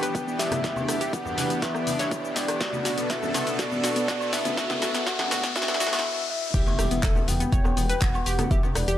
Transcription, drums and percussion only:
0.03 closed hi-hat, cabasa
0.15 kick, closed hi-hat, cabasa
0.28 cabasa
0.39 snare, open hi-hat, cabasa, high woodblock
0.51 cross-stick, closed hi-hat, high conga, low conga, cabasa
0.64 kick, snare, closed hi-hat, cabasa
0.76 high conga, cabasa, high woodblock
0.89 cross-stick, open hi-hat, cabasa
1.01 closed hi-hat, cabasa
1.13 kick, closed hi-hat, cabasa
1.25 low conga, cabasa, high woodblock
1.38 snare, open hi-hat, high conga, cabasa
1.50 closed hi-hat, cabasa
1.62 kick, snare, closed hi-hat, cabasa, high woodblock
1.75 cross-stick, cabasa
1.87 open hi-hat, high conga, cabasa
1.99 snare, closed hi-hat, cabasa
2.11 kick, closed hi-hat, cabasa, high woodblock
2.25 cabasa
2.36 snare, open hi-hat, cabasa
2.48 cross-stick, closed hi-hat, cabasa, high woodblock
2.61 kick, snare, closed hi-hat, cabasa
2.73 high conga, cabasa
2.85 snare, open hi-hat, cabasa
2.97 closed hi-hat, cabasa, high woodblock
3.10 kick, snare, closed hi-hat, cabasa
3.23 low conga, cabasa
3.34 snare, open hi-hat, high conga, cabasa, high woodblock
3.47 closed hi-hat, cabasa
3.59 kick, snare, closed hi-hat, cabasa
3.72 low conga, cabasa
3.84 snare, open hi-hat, cabasa, high woodblock
3.96 closed hi-hat, cabasa
4.08 kick, snare, closed hi-hat, cabasa
4.20 cabasa, high woodblock
4.33 snare, open hi-hat, cabasa
4.45 closed hi-hat, high conga, low conga, cabasa
4.57 kick, snare, closed hi-hat, cabasa
4.69 snare, high conga, cabasa, high woodblock
4.82 snare, open hi-hat, cabasa
4.94 snare, closed hi-hat, cabasa
5.07 kick, snare, closed hi-hat, cabasa, high woodblock
5.19 snare, low conga, cabasa
5.31 snare, open hi-hat, high conga, cabasa
5.44 kick, snare, closed hi-hat, cabasa
5.56 kick, snare, closed hi-hat, cabasa, high woodblock
5.62 snare
5.68 snare, cabasa
5.74 snare
5.80 snare, open hi-hat, high conga, cabasa
5.87 snare
5.93 snare, open hi-hat, cabasa, high woodblock
5.99 snare
6.54 kick, closed hi-hat, crash, cabasa
6.67 high conga, cabasa, high woodblock
6.79 cross-stick, open hi-hat, cabasa
6.91 closed hi-hat, cabasa
7.03 kick, clap, closed hi-hat, cabasa
7.15 low conga, cabasa, high woodblock
7.28 open hi-hat, high conga, cabasa
7.40 closed hi-hat, cabasa
7.52 kick, closed hi-hat, cabasa
7.64 cross-stick, low conga, cabasa, high woodblock
7.77 open hi-hat, cabasa
7.89 closed hi-hat, cabasa
8.01 kick, clap, closed hi-hat, cabasa
8.15 cabasa, high woodblock
8.26 open hi-hat, cabasa
8.39 cross-stick, closed hi-hat, high conga, low conga, cabasa
8.51 kick, closed hi-hat, cabasa
8.63 high conga, cabasa, high woodblock
8.75 cross-stick, open hi-hat, cabasa
8.88 closed hi-hat, cabasa

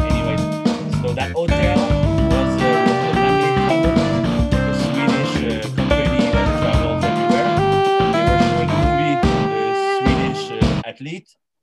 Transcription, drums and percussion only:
0.10 kick, closed hi-hat
0.24 closed hi-hat
0.37 closed hi-hat
0.52 closed hi-hat
0.65 snare
0.92 closed hi-hat
1.07 closed hi-hat
1.20 closed hi-hat
1.36 closed hi-hat
1.48 kick, closed hi-hat
1.62 kick, closed hi-hat
1.76 snare
1.89 kick, snare, closed hi-hat
2.03 kick, open hi-hat
2.18 kick, closed hi-hat
2.30 kick, closed hi-hat
2.58 closed hi-hat
2.72 closed hi-hat
2.86 snare
3.01 closed hi-hat
3.13 closed hi-hat
3.28 closed hi-hat
3.41 closed hi-hat
3.69 closed hi-hat
3.83 kick, closed hi-hat
3.96 snare
4.11 snare, closed hi-hat
4.24 open hi-hat
4.39 kick, closed hi-hat
4.51 kick, closed hi-hat
4.79 closed hi-hat
4.94 closed hi-hat
5.07 snare
5.34 closed hi-hat
5.50 closed hi-hat
5.62 closed hi-hat
5.77 closed hi-hat
5.90 kick, closed hi-hat
6.05 kick, closed hi-hat
6.19 snare
6.33 kick, snare
6.46 kick, open hi-hat
6.61 closed hi-hat
6.73 kick, closed hi-hat
7.01 closed hi-hat
7.15 closed hi-hat
7.29 snare
7.56 closed hi-hat
7.72 closed hi-hat
7.84 closed hi-hat
8.12 closed hi-hat
8.26 kick, closed hi-hat
8.40 snare
8.54 snare, closed hi-hat
8.68 open hi-hat
8.83 kick, closed hi-hat
9.23 kick, snare, crash
10.06 kick, snare
10.62 kick, snare, crash

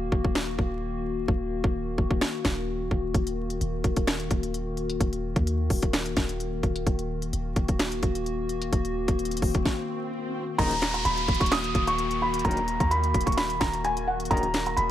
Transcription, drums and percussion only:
0.12 kick
0.24 kick
0.35 finger snap, snare
0.59 kick
1.28 kick
1.64 kick
1.98 kick
2.11 kick
2.21 finger snap, snare
2.45 finger snap, kick, snare
2.91 kick
3.14 kick, closed hi-hat
3.27 closed hi-hat
3.50 closed hi-hat
3.61 closed hi-hat
3.84 kick, closed hi-hat
3.96 kick, closed hi-hat
4.07 finger snap, snare, closed hi-hat
4.20 closed hi-hat
4.31 kick, closed hi-hat
4.43 closed hi-hat
4.54 closed hi-hat
4.77 closed hi-hat
4.90 closed hi-hat
5.00 kick, closed hi-hat
5.13 closed hi-hat
5.36 kick, closed hi-hat
5.47 closed hi-hat
5.70 kick, open hi-hat
5.82 kick, closed hi-hat
5.93 finger snap, snare, closed hi-hat
6.06 closed hi-hat
6.17 finger snap, kick, snare, closed hi-hat
6.29 closed hi-hat
6.40 closed hi-hat
6.63 kick, closed hi-hat
6.76 closed hi-hat
6.87 kick, closed hi-hat
6.99 closed hi-hat
7.22 closed hi-hat
7.33 closed hi-hat
7.56 kick, closed hi-hat
7.68 kick, closed hi-hat
7.79 finger snap, snare, closed hi-hat
7.92 closed hi-hat
8.03 kick, closed hi-hat
8.15 closed hi-hat
8.26 closed hi-hat
8.49 closed hi-hat
8.62 closed hi-hat
8.73 kick, closed hi-hat
8.85 closed hi-hat
9.08 kick, closed hi-hat
9.19 closed hi-hat
9.25 closed hi-hat
9.31 closed hi-hat
9.37 closed hi-hat
9.42 kick, open hi-hat
9.54 kick, closed hi-hat
9.66 kick, snare
10.59 kick, closed hi-hat, crash
10.71 closed hi-hat
10.82 finger snap, snare, closed hi-hat
10.94 closed hi-hat
11.05 closed hi-hat
11.17 closed hi-hat
11.28 kick, closed hi-hat
11.35 closed hi-hat
11.41 kick, closed hi-hat
11.46 closed hi-hat
11.52 finger snap, snare, closed hi-hat
11.64 closed hi-hat
11.75 kick, closed hi-hat
11.87 closed hi-hat
11.98 closed hi-hat
12.11 closed hi-hat
12.34 closed hi-hat
12.39 closed hi-hat
12.45 kick, closed hi-hat
12.51 closed hi-hat
12.57 closed hi-hat
12.68 closed hi-hat
12.80 kick, closed hi-hat
12.91 closed hi-hat
13.04 closed hi-hat
13.14 kick, closed hi-hat, open hi-hat
13.21 closed hi-hat
13.27 kick, closed hi-hat
13.32 closed hi-hat
13.38 finger snap, snare, closed hi-hat
13.50 closed hi-hat
13.61 finger snap, kick, snare, closed hi-hat
13.73 closed hi-hat
13.85 closed hi-hat
13.97 closed hi-hat
14.20 closed hi-hat
14.25 closed hi-hat
14.31 kick, closed hi-hat
14.37 closed hi-hat
14.43 closed hi-hat
14.54 finger snap, snare, closed hi-hat
14.66 closed hi-hat
14.77 closed hi-hat

